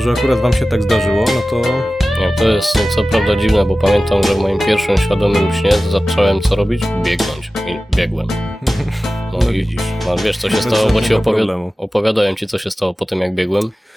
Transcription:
Already playing: C2 D5
0.15 F3 C4 D#4 A4 C5, closed hi-hat
0.52 F1, kick, closed hi-hat
0.70 B4
0.89 F3 C4 D#4 A4 D#5, closed hi-hat
1.26 C5, snare, closed hi-hat, tambourine
1.63 F3 C4 D#4 A4 C5, closed hi-hat
2.00 E1 D5, kick, closed hi-hat
2.37 E3 D4 F4 G#4, closed hi-hat
2.58 muted fingered electric bass stroke
2.74 E1 B4, kick, snare, closed hi-hat, tambourine
3.11 E3 D4 F4 G#4 B4, closed hi-hat
3.49 E1, kick, closed hi-hat
3.85 E3 D4 F4 G#4, closed hi-hat
4.23 snare, closed hi-hat, tambourine
4.59 E3 D4 F4 G#4, closed hi-hat
4.97 A1 A4, kick, closed hi-hat
5.33 E2 A3 C4 E4 A4, closed hi-hat
5.71 E2, kick, snare, closed hi-hat, tambourine
6.07 A3 C4 E4 A4, closed hi-hat
6.45 A1, kick, closed hi-hat
6.82 A3 C4 E4 A4, closed hi-hat
7.03 snare
7.19 snare, closed hi-hat, tambourine
7.55 A3 C4 E4 A4, closed hi-hat
7.93 A1, kick, closed hi-hat
8.29 A3 C4 E4 A4, closed hi-hat
8.51 muted fingered electric bass stroke
8.67 A1, kick, snare, closed hi-hat, tambourine
9.04 A3 C4 E4 A4, closed hi-hat
9.41 A1, kick, closed hi-hat
9.78 A3 C4 E4 A4, closed hi-hat
10.00 snare
10.17 snare
10.52 A3 C4 E4 A4, snare
10.73 snare
10.89 A1 A3 C4 E4 A4, kick, crash

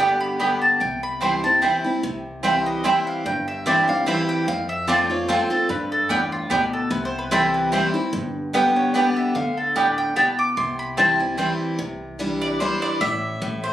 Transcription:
Already playing: G1 G2
0.00 D3 G3 B3 G4 G5
0.20 B5
0.40 D3 G3 B3 G4 D5 G5 B5
0.62 A5
0.80 C2 C3 G5
1.03 B5
1.21 E3 G3 C4 E4 C5 G5 C6
1.44 C4 E4 A5
1.62 E3 G3 C4 E4 C5 G5
1.84 C4 E4
2.03 C2 C3
2.43 E3 G3 C4 E4 C5 F5 G5
2.66 D#5
2.84 E3 G3 C4 E4 C5 E5 G5
3.07 F5
3.25 G1 G2 G5
3.48 E5
3.66 E3 G3 C4 E4 C5 D5 G5
3.88 C4 E4 F5
4.06 E3 G3 C4 E4 C5 E5 G5
4.29 G5
4.48 F2 F5
4.69 E5
4.87 F3 A3 C4 F4 C5 D5 A5
5.09 C4 F4 C#5
5.28 F3 A3 C4 F4 C5 A5
5.50 C4 F4 A4
5.69 G2 B4
5.92 A4
6.09 E2 A2 B3 G4 D5 G5
6.32 F4
6.50 D2 B2 B3 G4 D5 G5
6.73 A4
6.90 C2 C3 B4
7.05 C5
7.19 B4
7.31 E3 G3 C4 E4 A4 C5 G5
7.54 B4
7.72 E3 G3 C4 E4 C5 G5
7.94 C4 E4
8.13 G1 G2
8.53 D3 G3 B3 G4 D5 G5
8.76 C#5
8.94 D3 G3 B3 G4 D5 G5
9.16 E5
9.35 D2 D3 F5
9.57 A4
9.76 A2 B3 G4 D5 G5
9.98 G5
10.16 B2 B3 G4 D5 G5 A5
10.39 D6
10.57 C2 C3 C6
10.79 B5
10.97 E3 G3 C4 E4 C5 G5 A5
11.19 C4 E4 G#5
11.37 E3 G3 C4 E4 C5 G5
11.79 C2 C3
12.19 E3 G3 D4 E4
12.42 D5
12.60 E3 G3 D4 E4 C5
12.82 D5
13.01 A1 A2 E5
13.42 A1 A2
13.64 C5

